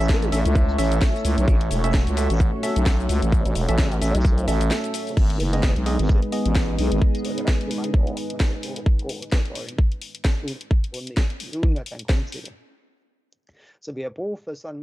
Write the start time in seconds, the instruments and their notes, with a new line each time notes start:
Already playing: analog synth pad A3 E4 C#5, ambient pad C#4 A4 E5 A5
0.00 fm bass A1, synth stab C#4 A4 E5, shaker
0.09 kick, snare, shaker
0.22 closed hi-hat, shaker
0.32 fm bass A1, synth stab C#4 A4 E5, open hi-hat, shaker
0.45 fm bass C#2, closed hi-hat, shaker
0.55 kick, shaker
0.78 fm bass A1, synth stab C#4 A4 E5, open hi-hat, shaker
0.92 closed hi-hat, shaker
1.01 kick, snare, shaker
1.16 shaker
1.25 fm bass C#2, open hi-hat, shaker
1.38 fm bass B1, closed hi-hat, shaker
1.48 fm bass A1, analog synth pad F#4, kick, shaker
1.61 closed hi-hat
1.71 fm bass E1, open hi-hat, shaker
1.84 synth stab C#4 A4 E5, closed hi-hat, shaker
1.94 kick, snare, shaker
2.07 fm bass C#2, closed hi-hat, shaker
2.17 synth stab C#4 A4 E5, open hi-hat, shaker
2.30 fm bass A1, closed hi-hat, shaker
2.40 kick, shaker
2.63 synth stab C#4 A4 E5, open hi-hat, shaker
2.76 fm bass B1, closed hi-hat, shaker
2.86 kick, snare, shaker
3.00 shaker
3.09 fm bass C#2, open hi-hat, shaker
3.22 fm bass A1, closed hi-hat, shaker
3.32 kick, shaker
3.46 fm bass A1, closed hi-hat, shaker
3.55 fm bass E1, open hi-hat, shaker
3.69 fm bass A1, synth stab C#4 A4 E5, closed hi-hat, shaker
3.78 kick, snare, shaker
3.92 closed hi-hat, shaker
4.02 fm bass A1, synth stab C#4 A4 E5, open hi-hat, shaker
4.15 fm bass B1, closed hi-hat, shaker
4.25 kick, shaker
4.38 closed hi-hat, shaker
4.48 fm bass A1, synth stab C#4 A4 E5, open hi-hat, shaker
4.61 closed hi-hat, shaker
4.71 snare, shaker
4.84 closed hi-hat, shaker
4.94 open hi-hat, shaker
5.07 open hi-hat, shaker
5.17 fm bass G#1, analog synth pad G#3 D#4 B4, ambient pad B3, kick, crash
5.30 closed hi-hat
5.40 fm bass F#1, ambient pad G#4, open hi-hat
5.53 synth stab B3 G#4 D#5, closed hi-hat
5.59 ambient pad D#5 G#5
5.63 kick, snare
5.76 fm bass B1, closed hi-hat
5.86 synth stab B3 G#4 D#5, open hi-hat
5.99 fm bass G#1, closed hi-hat
6.09 kick
6.22 closed hi-hat
6.32 synth stab B3 G#4 D#5, open hi-hat
6.46 fm bass A1, closed hi-hat
6.55 kick, snare
6.79 fm bass B1, open hi-hat
6.92 fm bass G#1, closed hi-hat
7.02 kick
7.15 closed hi-hat
7.25 open hi-hat
7.38 closed hi-hat
7.48 kick, snare
7.61 closed hi-hat
7.71 open hi-hat
7.84 closed hi-hat
7.94 kick
8.07 closed hi-hat
8.17 open hi-hat
8.30 closed hi-hat
8.40 kick, snare
8.63 open hi-hat
8.76 closed hi-hat
8.86 kick
8.99 closed hi-hat
9.09 open hi-hat
9.22 closed hi-hat
9.32 kick, snare
9.45 closed hi-hat
9.55 open hi-hat
9.69 closed hi-hat
9.78 kick
9.92 closed hi-hat
10.02 open hi-hat
10.15 closed hi-hat
10.25 kick, snare
10.48 open hi-hat
10.61 closed hi-hat
10.71 kick
10.84 closed hi-hat
10.94 open hi-hat
11.07 closed hi-hat
11.17 kick, snare
11.30 closed hi-hat
11.40 open hi-hat
11.53 closed hi-hat
11.63 kick
11.76 closed hi-hat
11.86 open hi-hat
11.99 closed hi-hat
12.09 kick, snare
12.32 open hi-hat
12.45 closed hi-hat